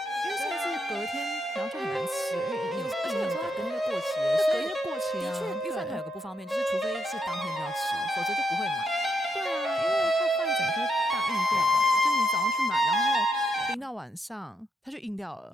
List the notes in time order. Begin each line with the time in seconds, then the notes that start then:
0.08 G#5
0.30 G5
0.51 F5
0.73 G5
0.95 F5
1.56 C#5
1.76 G4
1.95 C5
2.12 C#5
2.34 C5
2.52 A#4
2.72 C5
2.92 E5
3.10 C#5
3.31 C5
3.70 D#5
3.91 C#5
4.11 D#5
4.75 C#5
4.93 C5
6.48 C#5
6.82 D#5
6.95 F5
7.05 G5
7.12 G#5
7.22 A#5
7.27 C6
7.33 D#6
7.41 C#6
7.48 C6
7.56 A#5
7.66 G#5
8.08 G5
8.66 G#5
8.87 F5
9.04 G5
9.24 F5
9.46 C#5
9.65 E5
10.47 G5
10.68 G#5
10.89 A#5
11.11 C#6
11.31 C6
12.73 A#5
12.93 G#5
13.15 A#5
13.34 G#5
13.54 G5